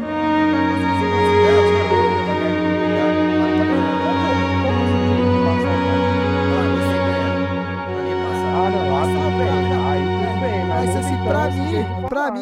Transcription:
<<
  \new Staff \with { instrumentName = "Violin" } { \time 4/4 \key fis \major \tempo 4 = 59 ais'4 cis''4 ais'4 ais'4 | b'8 cis''8 cis''8 b'4. ais'8. r16 | fis''1 | }
  \new Staff \with { instrumentName = "Violin" } { \time 4/4 \key fis \major ais'2. gis'8 fis'8 | ais'4 gis'8 b'8 ais'8 gis'8 cis''8 r8 | ais'1 | }
  \new Staff \with { instrumentName = "Viola" } { \time 4/4 \key fis \major dis'8 cis'8 gis'4 fis'8 dis'4. | cis'4 b4 cis'2 | fis'1 | }
  \new Staff \with { instrumentName = "Cello" } { \clef bass \time 4/4 \key fis \major fis,1 | fis,2.~ fis,8. r16 | fis,1 | }
>>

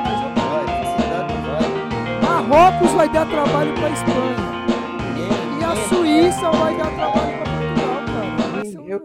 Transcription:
<<
  \new Staff \with { instrumentName = "Clean electric guitar" } { \time 4/4 \key bes \mixolydian \tempo 4 = 195 aes''8 r8 bes''4 f''8 f''4.~ | f''8 r4 g'8 bes'8 c''4 d''8 | ees''8 f''8 bes''4 r8 <bes' des''>8 <bes' des''>8 <bes' des''>8 | <f' bes'>8 <f' bes'>8 <f' bes'>8 f'2~ f'8~ |
f'8 r2 bes'8 d''8 f''8 | g''8 c'''8 c'''4 r8 aes''8 f''8 ees''8 | des''8 bes'8 f'8 ees'2 r8 | }
  \new Staff \with { instrumentName = "Steel-string acoustic guitar" } { \time 4/4 \key bes \mixolydian << { r4 <f bes d' f'>8 <d' f'>8 r2 | r4 <ees bes ees' g'>8 <ees' g'>8 r4 <ees bes ees' g'>8 <ees' g'>8 | r4 <ees bes ees' g'>8 <ees' g'>8 r4 <ees bes ees' g'>8 <ees' g'>8 | r4 <f bes d' f'>8 <d' f'>8 r4 <f bes d' f'>8 <d' f'>8 |
r4 <f bes d' f'>8 <d' f'>8 r2 | r4 <f a c' f'>8 <c' f'>8 r2 | r4 <ees bes ees' g'>8 <ees' g'>8 r2 | } \\ { bes,2 c4 d4 | ees2 bes,2 | ees2 bes,2 | bes,2 f,2 |
bes,2 aes,4 g,4 | f,2 c4 d4 | ees2 d4 c4 | } >> }
  \new Staff \with { instrumentName = "Clean electric guitar" } { \clef bass \time 4/4 \key bes \mixolydian <bes, f>8 <bes, f>8 <bes, g>8 <bes, f>8 <bes, f>8 <bes, f>8 <bes, g>8 <bes, f>8 | <ees bes>8 <ees bes>8 <ees c'>8 <ees bes>8 <ees bes>8 <ees bes>8 <ees c'>8 <ees bes>8 | <ees bes>8 <ees bes>8 <ees c'>8 <ees bes>8 <ees bes>8 <ees bes>8 <ees c'>8 <ees bes>8 | <bes, f>8 <bes, f>8 <bes, g>8 <bes, f>8 <bes, f>8 <bes, f>8 <bes, g>8 <bes, f>8 |
<bes, f>8 <bes, f>8 <bes, g>8 <bes, f>8 <bes, f>8 <bes, f>8 <bes, g>8 <bes, f>8 | <f, c>8 <f, c>8 <f, d>8 <f, c>8 <f, c>8 <f, c>8 <f, d>8 <f, c>8 | <ees bes>8 <ees bes>8 <ees c'>8 <ees bes>8 <ees bes>8 <ees bes>8 <ees c'>8 <ees bes>8 | }
  \new Staff \with { instrumentName = "Upright bass" } { \clef bass \time 4/4 \key bes \mixolydian bes,,8 r8 bes,,8 r8 c,8 r8 d,8 r8 | ees,4. r8 bes,,4. r8 | ees,4. r8 bes,,4. r8 | bes,,4. r8 f,4. r8 |
bes,,4. r8 f,4. r8 | f,,8 r8 bes,,8 r8 c,8 r8 d,8 r8 | ees,4. r8 bes,,4. r8 | }
  \new DrumStaff \with { instrumentName = "Drums" } \drummode { \time 4/4 <hho bd>4 <hho sn>4 <hho bd>8 bd8 <hho sn>4 | <hho bd>4 <hho sn>4 <hho bd>4 <hho sn>4 | <hho bd>4 <hho sn>4 <hho bd>4 <hho sn>4 | <hho bd>4 <hho sn>4 <hho bd>4 <hho sn>4 |
<hho bd>4 <hho sn>4 <hho bd>8 bd8 <hho sn>4 | <hho bd>4 <hho sn>4 <hho bd>4 <hho sn>4 | <hho bd>4 <hho sn>4 <hho bd>4 <hho sn>4 | }
>>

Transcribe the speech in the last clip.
quer Não jogar. vai, facilidade não vai, mano. Marrocos vai dar trabalho pra Espanha. Ninguém. E a ninguém Suíça faz vai dar trabalho pra Portugal, cara. Vai ser um eu jogo.